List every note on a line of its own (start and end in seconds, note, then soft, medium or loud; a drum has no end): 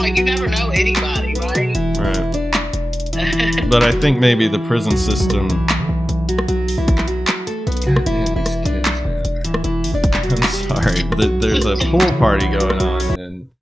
0.00 0.43 B1 loud
0.00 0.16 F#3 medium
0.00 0.15 F#4 medium
0.17 0.45 F#3 medium
0.17 0.45 F#4 loud
0.17 closed hi-hat medium
0.37 closed hi-hat medium
0.46 0.75 B1 loud
0.46 0.75 E3 medium
0.46 0.74 E4 medium
0.56 closed hi-hat medium
0.76 1.14 B1 loud
0.76 1.14 F#3 medium
0.76 1.13 F#4 medium
0.76 closed hi-hat medium
0.96 clap loud
0.96 closed hi-hat medium
1.16 1.53 B1 loud
1.16 1.34 A3 medium
1.16 1.34 A4 medium
1.16 closed hi-hat medium
1.35 1.54 B3 medium
1.35 1.54 B4 medium
1.35 closed hi-hat medium
1.42 closed hi-hat medium
1.48 closed hi-hat soft
1.55 1.74 B2 loud
1.55 1.74 F#3 medium
1.55 1.73 F#4 medium
1.55 closed hi-hat medium
1.75 2.03 E1 loud
1.75 2.03 E3 medium
1.75 2.03 E4 medium
1.75 closed hi-hat medium
1.95 closed hi-hat medium
2.04 2.71 E1 loud
2.04 2.33 E3 medium
2.04 2.32 E4 medium
2.14 closed hi-hat medium
2.34 3.09 D4 medium
2.34 3.09 D5 medium
2.34 closed hi-hat medium
2.54 clap loud
2.54 closed hi-hat medium
2.73 3.59 E1 loud
2.73 closed hi-hat medium
2.93 closed hi-hat medium
3.00 closed hi-hat medium
3.06 closed hi-hat soft
3.13 3.32 E3 medium
3.13 3.31 E4 medium
3.13 closed hi-hat medium
3.33 3.61 E3 medium
3.33 3.60 E4 medium
3.33 closed hi-hat medium
3.53 closed hi-hat medium
3.62 3.83 E1 loud
3.62 3.90 D4 medium
3.62 3.91 D5 medium
3.72 closed hi-hat medium
3.82 3.91 F#1 loud
3.82 clap medium
3.92 4.11 E1 loud
3.92 4.20 F#3 medium
3.92 4.20 F#4 medium
3.92 closed hi-hat medium
3.92 open hi-hat medium
4.02 closed hi-hat medium
4.22 4.40 G3 medium
4.22 4.40 G4 medium
4.41 4.88 E3 medium
4.41 4.88 E4 medium
4.90 5.19 B1 loud
4.90 5.19 F#3 medium
4.90 5.18 F#4 loud
4.90 closed hi-hat medium
4.90 impact medium
5.11 closed hi-hat medium
5.20 5.49 B1 loud
5.20 5.48 F#3 medium
5.20 5.48 F#4 medium
5.30 cross-stick medium
5.30 closed hi-hat medium
5.50 5.81 B1 loud
5.50 6.25 E3 medium
5.50 6.25 E4 medium
5.50 closed hi-hat medium
5.69 clap loud
5.69 closed hi-hat medium
5.79 5.89 D3 medium
5.89 6.08 B1 loud
6.09 6.47 B1 loud
6.09 closed hi-hat medium
6.29 6.47 F#3 medium
6.29 6.47 F#4 medium
6.29 closed hi-hat loud
6.39 cross-stick loud
6.48 6.77 B1 loud
6.48 6.77 F#3 medium
6.48 6.76 F#4 loud
6.48 closed hi-hat medium
6.68 open hi-hat medium
6.78 7.25 B1 loud
6.78 7.06 E3 medium
6.78 7.06 E4 medium
6.88 kick medium
6.88 cross-stick medium
6.88 closed hi-hat medium
6.98 clap medium
7.08 7.45 F#3 medium
7.08 7.45 F#4 medium
7.08 closed hi-hat medium
7.27 clap loud
7.27 closed hi-hat medium
7.47 7.66 A3 medium
7.47 7.65 A4 medium
7.47 closed hi-hat medium
7.67 8.05 B1 loud
7.67 7.86 B3 medium
7.67 7.85 B4 medium
7.67 closed hi-hat soft
7.72 closed hi-hat medium
7.77 closed hi-hat medium
7.82 closed hi-hat medium
7.87 8.05 F#3 medium
7.87 8.05 F#4 medium
7.96 cross-stick loud
8.06 8.35 E1 loud
8.06 8.35 E3 medium
8.06 8.34 E4 loud
8.06 closed hi-hat medium
8.26 closed hi-hat medium
8.36 8.64 E1 loud
8.36 8.64 E3 medium
8.36 8.64 E4 medium
8.46 cross-stick medium
8.46 closed hi-hat medium
8.65 9.03 B1 loud
8.65 9.40 D4 medium
8.65 9.41 D5 medium
8.65 closed hi-hat medium
8.85 clap loud
8.85 closed hi-hat medium
9.05 9.24 E1 loud
9.25 9.46 E1 loud
9.25 closed hi-hat medium
9.44 9.63 D1 medium
9.44 9.63 E3 medium
9.44 9.63 E4 medium
9.44 closed hi-hat loud
9.54 cross-stick loud
9.64 9.86 E1 loud
9.64 9.93 E3 medium
9.64 9.92 E4 loud
9.64 closed hi-hat medium
9.84 9.93 G1 loud
9.84 open hi-hat medium
9.94 10.64 E1 loud
9.94 10.22 D4 medium
9.94 10.22 D5 medium
10.04 kick medium
10.04 closed hi-hat medium
10.14 clap medium
10.23 10.52 F#3 medium
10.23 10.51 F#4 medium
10.23 closed hi-hat soft
10.30 closed hi-hat medium
10.37 closed hi-hat medium
10.43 clap loud
10.43 closed hi-hat medium
10.53 10.72 G3 medium
10.53 10.71 G4 medium
10.63 10.74 F#1 loud
10.63 closed hi-hat soft
10.69 10.82 E1 loud
10.69 11.19 E4 medium
10.69 closed hi-hat medium
10.73 11.20 E3 medium
10.73 closed hi-hat medium
10.83 11.21 E1 loud
10.83 closed hi-hat medium
10.88 closed hi-hat medium
10.89 closed hi-hat medium
10.92 closed hi-hat medium
10.96 closed hi-hat medium
10.97 closed hi-hat medium
11.12 cross-stick loud
11.22 11.51 B1 loud
11.22 11.50 F#3 medium
11.22 11.50 F#4 loud
11.22 13.15 F#4 medium
11.22 13.15 C#5 medium
11.22 13.15 B5 medium
11.22 closed hi-hat medium
11.42 closed hi-hat medium
11.52 11.80 B1 loud
11.52 11.80 F#3 medium
11.52 11.80 F#4 medium
11.62 cross-stick medium
11.62 closed hi-hat medium
11.81 12.12 B1 loud
11.81 12.57 E3 medium
11.81 12.56 E4 medium
11.81 closed hi-hat medium
12.01 clap loud
12.01 closed hi-hat medium
12.11 12.20 D3 loud
12.21 12.40 B1 loud
12.40 12.78 B1 loud
12.40 closed hi-hat medium
12.60 12.79 F#3 medium
12.60 12.79 F#4 medium
12.60 closed hi-hat medium
12.70 cross-stick loud
12.80 13.08 B1 loud
12.80 13.08 F#3 medium
12.80 13.08 F#4 loud
12.80 closed hi-hat medium
13.00 open hi-hat medium
13.10 13.15 B1 loud
13.10 13.15 E3 medium
13.10 13.15 E4 medium